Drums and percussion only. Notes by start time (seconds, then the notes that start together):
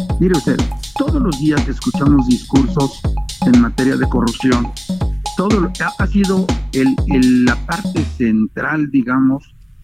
0.09 kick, tambourine, low woodblock
0.34 open hi-hat, tambourine, low woodblock
0.47 tambourine, low conga
0.58 kick, snare, tambourine
0.71 low woodblock
0.83 open hi-hat, tambourine
0.96 tambourine, low woodblock
1.08 kick, tambourine
1.21 low conga
1.32 open hi-hat, tambourine, low woodblock
1.45 tambourine
1.57 kick, snare, tambourine, low woodblock
1.82 open hi-hat, tambourine
1.94 tambourine, low conga, low woodblock
2.06 kick, tambourine
2.19 low woodblock
2.31 open hi-hat, tambourine
2.44 tambourine
2.55 kick, snare, tambourine, low woodblock
2.68 low conga
2.80 open hi-hat, tambourine, low woodblock
2.93 tambourine
3.05 kick, tambourine
3.17 low woodblock
3.29 open hi-hat, tambourine
3.42 tambourine, low conga, low woodblock
3.54 kick, snare, tambourine
3.78 open hi-hat, tambourine, low woodblock
3.92 tambourine
4.03 kick, tambourine, low woodblock
4.16 low conga
4.27 open hi-hat, tambourine
4.40 tambourine, low woodblock
4.52 kick, snare, tambourine
4.65 low woodblock
4.77 open hi-hat, tambourine
4.89 tambourine, low conga
5.00 kick, tambourine, low woodblock
5.26 open hi-hat, tambourine, low woodblock
5.38 tambourine
5.50 kick, snare, tambourine
5.63 low conga, low woodblock
5.75 open hi-hat, tambourine
5.88 tambourine, low woodblock
5.99 kick, tambourine
6.24 open hi-hat, tambourine, low woodblock
6.36 tambourine, low conga
6.49 kick, snare, tambourine, low woodblock
6.73 open hi-hat, tambourine
6.86 tambourine, low woodblock
6.98 kick, tambourine
7.11 low conga, low woodblock
7.22 open hi-hat, tambourine
7.35 tambourine
7.47 kick, snare, tambourine, low woodblock
7.72 open hi-hat, tambourine, low woodblock
7.85 tambourine, low conga
7.96 snare, floor tom, open hi-hat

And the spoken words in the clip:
Mire usted, todos los días escuchamos discursos en materia de corrupción. Todo ha sido el, la parte central, digamos,